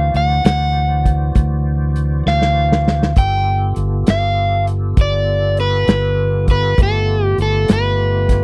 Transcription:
Already playing: fingered electric bass D2, tonewheel organ E3 F#4 C5 D5, overdriven electric guitar F5
0.14 fingered electric bass D2, overdriven electric guitar F#5, closed hi-hat
0.45 fingered electric bass D2, overdriven electric guitar F#5, snare, closed hi-hat
1.05 kick, closed hi-hat
1.35 fingered electric bass D2, kick, closed hi-hat
1.96 closed hi-hat
2.26 fingered electric bass D2, overdriven electric guitar F5, snare
2.42 snare
2.72 snare
2.88 snare
3.03 snare
3.16 fingered electric bass G1, tonewheel organ B3 F4 G4 A4, overdriven electric guitar G5, kick, closed hi-hat
3.76 fingered electric bass G1, closed hi-hat
4.07 fingered electric bass G1, overdriven electric guitar F5, snare, closed hi-hat
4.67 closed hi-hat
4.97 fingered electric bass G1, kick, closed hi-hat
5.01 overdriven electric guitar D5
5.57 overdriven electric guitar B4, closed hi-hat
5.87 fingered electric bass G1, snare, closed hi-hat
6.48 overdriven electric guitar B4, kick, closed hi-hat
6.78 fingered electric bass G1, tonewheel organ A3 B3 F4 G4, kick, closed hi-hat
6.83 overdriven electric guitar A4
7.25 overdriven electric guitar G4
7.38 fingered electric bass G1, closed hi-hat
7.42 overdriven electric guitar A4
7.68 fingered electric bass G1, snare, closed hi-hat
7.73 overdriven electric guitar B4
8.29 kick, snare, closed hi-hat

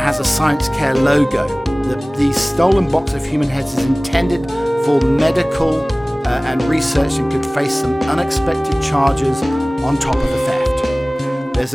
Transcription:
Already playing: fretless electric bass G#1, fm electric piano G#2 D#4 G4 G#4 C5, analog synth pad C3 G#3 G5, flugelhorn D#5
0.07 closed hi-hat
0.25 fretless electric bass G#1, flugelhorn A#4, kick, closed hi-hat
0.43 closed hi-hat
0.60 fretless electric bass G#1, kick, closed hi-hat
0.77 closed hi-hat
0.95 fretless electric bass G#1, fm electric piano D#4 G4 G#4 A#4, flugelhorn C5, snare
1.13 closed hi-hat
1.31 fretless electric bass G1, flugelhorn C5, closed hi-hat
1.48 flugelhorn A#4, closed hi-hat
1.66 fretless electric bass G#1, fm electric piano G#2 C#4 F4 G#4 A#4, analog synth pad C#3 A#3 F4, flugelhorn G#4, kick, closed hi-hat
1.83 closed hi-hat
2.01 flugelhorn G#4, closed hi-hat
2.19 fretless electric bass G#1, closed hi-hat
2.36 fretless electric bass G#1, snare
2.54 closed hi-hat
2.72 fretless electric bass G#1, kick, closed hi-hat
2.90 closed hi-hat
3.07 fretless electric bass G#1, kick, closed hi-hat
3.25 closed hi-hat
3.43 fretless electric bass G#1, closed hi-hat
3.60 closed hi-hat
3.77 fretless electric bass G#1, fm electric piano C#4 F4 G#4 A#4, snare
3.95 closed hi-hat
4.12 fretless electric bass A#1, fm electric piano A#2 C#4 F4 G#4 A#4, analog synth pad G#4, kick, closed hi-hat
4.31 closed hi-hat
4.48 flugelhorn A#4, closed hi-hat
4.66 closed hi-hat
4.84 closed hi-hat
5.01 fretless electric bass A#1, kick, closed hi-hat
5.19 fretless electric bass A#1, flugelhorn C#5, snare
5.36 closed hi-hat
5.54 fretless electric bass A#1, closed hi-hat
5.72 closed hi-hat
5.90 fretless electric bass A#1, flugelhorn G#4, kick, closed hi-hat
6.07 closed hi-hat
6.25 fretless electric bass A#1, flugelhorn F4, kick, closed hi-hat
6.42 closed hi-hat
6.59 fretless electric bass A#1, fm electric piano C#4 F4 G#4 A#4, flugelhorn F4, snare
6.78 closed hi-hat
6.95 fretless electric bass D#2, fm electric piano D#3 C#4 D#4 G4 A#4, analog synth pad D#3 C#4 G4, flugelhorn G4, kick, closed hi-hat
7.03 flugelhorn F4
7.10 flugelhorn G4, closed hi-hat
7.31 closed hi-hat
7.48 closed hi-hat
7.66 closed hi-hat
7.83 fretless electric bass D#2, closed hi-hat
8.01 fretless electric bass D#2, snare
8.19 closed hi-hat
8.36 fretless electric bass D#2, kick, closed hi-hat
8.54 closed hi-hat
8.72 fretless electric bass D#2, kick, closed hi-hat
8.89 closed hi-hat
9.07 fretless electric bass D#2, kick, closed hi-hat
9.24 closed hi-hat
9.42 fretless electric bass D#2, fm electric piano C#4 D#4 G4 A#4, flugelhorn A#4, snare
9.60 closed hi-hat
9.78 fretless electric bass C2, open hi-hat
9.95 closed hi-hat
10.13 fretless electric bass C#2, fm electric piano C#3 C4 C#4 F4 G#4, analog synth pad C#3 F4 C5, flugelhorn C5, kick, crash
10.48 closed hi-hat
10.66 fretless electric bass C#2, kick
10.84 fretless electric bass C#2, snare, closed hi-hat, tambourine
11.19 fretless electric bass C#3, closed hi-hat
11.54 fretless electric bass C#2, flugelhorn G#4, kick, closed hi-hat

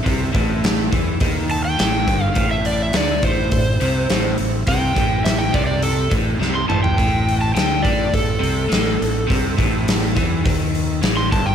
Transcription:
0.03 fingered electric bass C2, overdriven electric guitar C3, tonewheel organ C4 E5, kick, open hi-hat
0.08 tonewheel organ A4
0.32 fingered electric bass A1, overdriven electric guitar A2, kick, open hi-hat
0.64 snare, open hi-hat
0.92 fingered electric bass E2, overdriven electric guitar E3, kick, open hi-hat
1.20 fingered electric bass D#2, overdriven electric guitar D#3, kick, open hi-hat
1.50 electric slide guitar A5, open hi-hat
1.65 electric slide guitar G5
1.78 fingered electric bass A1, overdriven electric guitar A2, snare, open hi-hat
2.07 fingered electric bass G1, overdriven electric guitar G2, kick, open hi-hat
2.22 electric slide guitar F5
2.34 fingered electric bass A1, overdriven electric guitar A2, kick, open hi-hat
2.38 tonewheel organ A#3 C#4 F4
2.51 electric slide guitar E5
2.55 tonewheel organ A3 C4 E4
2.65 electric slide guitar D5, open hi-hat
2.82 electric slide guitar E5
2.93 fingered electric bass D2, overdriven electric guitar D3, electric slide guitar D5, snare, open hi-hat
3.22 fingered electric bass A1, overdriven electric guitar A2, electric slide guitar C5, kick, open hi-hat
3.52 fingered electric bass A1, overdriven electric guitar A2, kick, open hi-hat
3.81 fingered electric bass C2, overdriven electric guitar C3, open hi-hat
4.10 fingered electric bass A1, overdriven electric guitar A2, snare, open hi-hat
4.38 fingered electric bass A1, overdriven electric guitar A2, open hi-hat
4.65 fingered electric bass C2, overdriven electric guitar C3, tonewheel organ A3 C4 E4, electric slide guitar G5, kick, open hi-hat
4.95 fingered electric bass A1, overdriven electric guitar A2, kick, open hi-hat
5.25 electric slide guitar E5, snare, open hi-hat
5.39 electric slide guitar G5
5.53 fingered electric bass C2, overdriven electric guitar C3, electric slide guitar D5, kick, open hi-hat
5.67 electric slide guitar D5
5.82 electric slide guitar A4, open hi-hat
6.11 fingered electric bass A1, overdriven electric guitar A2, kick, open hi-hat
6.40 fingered electric bass C2, overdriven electric guitar C3, snare
6.55 electric slide guitar C6
6.68 fingered electric bass A1, overdriven electric guitar A2, electric slide guitar A5, mid tom
6.83 electric slide guitar G5, floor tom
6.96 fingered electric bass A1, overdriven electric guitar A2, tonewheel organ A3 C4 E4, kick, open hi-hat
7.29 open hi-hat
7.41 electric slide guitar A5
7.55 fingered electric bass D2, overdriven electric guitar D3, electric slide guitar G5, snare, open hi-hat
7.82 fingered electric bass A1, overdriven electric guitar A2, electric slide guitar D5, kick, open hi-hat
8.12 fingered electric bass A1, overdriven electric guitar A2, electric slide guitar A4, kick, open hi-hat
8.40 fingered electric bass C2, overdriven electric guitar C3, open hi-hat
8.69 fingered electric bass A1, overdriven electric guitar A2, snare, open hi-hat
8.99 fingered electric bass A1, overdriven electric guitar A2, open hi-hat
9.27 fingered electric bass C2, overdriven electric guitar C3, tonewheel organ C4 A4 E5, kick
9.32 open hi-hat
9.58 fingered electric bass A1, overdriven electric guitar A2, kick, open hi-hat
9.88 snare, open hi-hat
10.16 fingered electric bass E2, overdriven electric guitar E3, kick, open hi-hat
10.45 fingered electric bass D#2, overdriven electric guitar D#3, kick, open hi-hat
10.75 open hi-hat
11.03 fingered electric bass A1, overdriven electric guitar A2, snare, open hi-hat
11.17 electric slide guitar C6
11.31 fingered electric bass G1, overdriven electric guitar G2, electric slide guitar A5, kick, open hi-hat
11.46 electric slide guitar G5

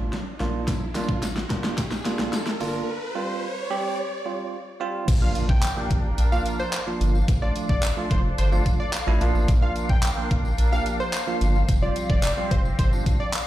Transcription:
Already playing: tine electric piano A3 D4 F4, riser
0.13 snare
0.40 analog synth bass A#1, tine electric piano A#3 D4 F4, snare
0.68 kick, snare, closed hi-hat, tambourine
0.95 tine electric piano A#3 D4 F4, snare, closed hi-hat, tambourine
1.09 analog synth bass A#1, kick
1.22 analog synth bass A1, snare, closed hi-hat, tambourine
1.36 snare
1.50 tine electric piano A#3 D4 F4, kick, snare, closed hi-hat
1.64 snare
1.78 kick, snare, closed hi-hat, tambourine
1.91 analog synth bass A#1, snare, tambourine
2.05 tine electric piano A#3 D4 F4, snare, closed hi-hat, tambourine
2.19 analog synth bass A#1, snare
2.33 snare, closed hi-hat, tambourine
2.46 snare, tambourine
2.60 analog synth bass G1, tine electric piano A#3 D4 F4, open hi-hat, tambourine
3.15 tine electric piano G3 C4 F4
3.70 tine electric piano G3 C4 G4
4.25 tine electric piano G3 C4 F4
4.80 tine electric piano G3 C4 F4
5.08 analog synth bass A#1, flute section D4 A#4 F5, kick, closed hi-hat, crash, tambourine, impact
5.22 tine electric piano F3 A#3 D4 F4, digital synth lead F5
5.35 closed hi-hat, tambourine
5.49 analog synth bass A#1, digital synth lead G5, kick
5.63 clap, closed hi-hat, tambourine
5.77 tine electric piano F3 A#3 D4 G4
5.91 analog synth bass A1, kick, closed hi-hat
6.18 analog synth bass A#1, closed hi-hat, tambourine
6.32 tine electric piano F3 A#3 D4 F4, digital synth lead F5, tambourine
6.46 closed hi-hat, tambourine
6.59 digital synth lead C5, tambourine
6.73 clap, closed hi-hat, tambourine
6.87 tine electric piano F3 A#3 D4 F4
7.01 analog synth bass G1, closed hi-hat, tambourine
7.15 tambourine
7.28 analog synth bass A1, flute section D4 A4, kick, closed hi-hat, tambourine
7.42 tine electric piano F3 A3 D4 F4, digital synth lead D5
7.56 closed hi-hat, tambourine
7.69 analog synth bass A1, digital synth lead D5, kick
7.83 clap, closed hi-hat, tambourine
7.97 tine electric piano F3 A3 D4 F4
8.11 analog synth bass F1, digital synth lead C5, kick, closed hi-hat
8.38 analog synth bass G1, digital synth lead C5, closed hi-hat, tambourine
8.52 tine electric piano F3 A3 D4 F4, tambourine
8.66 kick, closed hi-hat, tambourine
8.80 digital synth lead D5
8.93 clap, closed hi-hat, tambourine
9.07 analog synth bass A1, tine electric piano F3 A3 D4 E4
9.21 analog synth bass A#1, tine electric piano F3 A#3 D4 F4, flute section D4 A#4, closed hi-hat, tambourine
9.35 analog synth bass A1, tambourine
9.48 analog synth bass A#1, kick, closed hi-hat, tambourine
9.62 tine electric piano F3 A#3 D4 F4, digital synth lead F5
9.76 closed hi-hat, tambourine
9.89 analog synth bass A#1, digital synth lead G5, kick
10.03 clap, closed hi-hat, tambourine
10.17 tine electric piano F3 A#3 D4 F4
10.31 analog synth bass A1, kick, closed hi-hat
10.45 tambourine
10.58 analog synth bass A#1, closed hi-hat, tambourine
10.72 tine electric piano F3 A#3 D4 G4, digital synth lead F5, tambourine
10.86 closed hi-hat, tambourine
11.00 digital synth lead C5, tambourine
11.13 clap, closed hi-hat, tambourine
11.27 tine electric piano F3 A#3 D4 F4, tambourine
11.41 analog synth bass G1, closed hi-hat, tambourine
11.55 tambourine
11.69 analog synth bass F1, flute section C4 G4, kick, closed hi-hat, tambourine
11.82 tine electric piano F3 G3 C4 F4, digital synth lead D5
11.96 closed hi-hat, tambourine
12.10 analog synth bass F1, digital synth lead D5, kick
12.23 clap, closed hi-hat, tambourine
12.37 tine electric piano F3 G3 C4 F4
12.51 analog synth bass F1, digital synth lead C5, kick, closed hi-hat
12.65 tambourine
12.79 analog synth bass G1, digital synth lead C5, kick, closed hi-hat, tambourine
12.92 tine electric piano F3 G3 C4 D4, tambourine
13.06 kick, closed hi-hat, tambourine
13.20 digital synth lead D5
13.34 clap, closed hi-hat, tambourine

